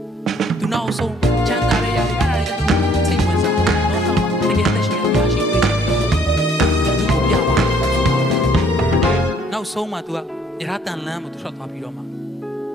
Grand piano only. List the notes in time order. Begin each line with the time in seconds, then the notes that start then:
1.22 F3 A#3 D4 G#4
2.70 D#3 A#3 D4 G4
3.33 F3 G#3 C4 G#4
3.43 F3 G#3 C4 G#4
4.05 F3 G#3 C4 G#4
4.40 F3 G#3 C4 G#4
5.03 F3 G#3 C4 G#4
5.14 F3 A#3 D4 G#4
6.59 D3 D#3 A#3 G4
7.20 E3 A#3 C4 G4
7.31 E3 A#3 C4 G4
7.95 E3 A#3 C4 G4
8.29 E3 A#3 C4 G4
8.91 E3 A#3 C4 G4
9.02 F3 G#3 C4 G#4